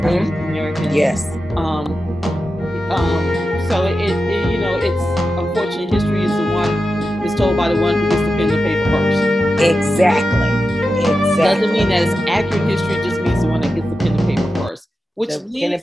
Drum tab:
CC |----------------|x---------------|----------------|----------------|
TB |----------------|--x---x---x---x-|--x---x---x---x-|--x---x---x---x-|
CP |----x-------x---|----x-------x---|----x-------x---|----x-------x---|
SD |----------------|----------------|----------------|----------------|
BD |o-------o-------|o-------o-------|o-------o-------|o-------o-------|

CC |----------------|
TB |--x---x---------|
CP |----x-----------|
SD |--------o-o-oooo|
BD |o-------o-------|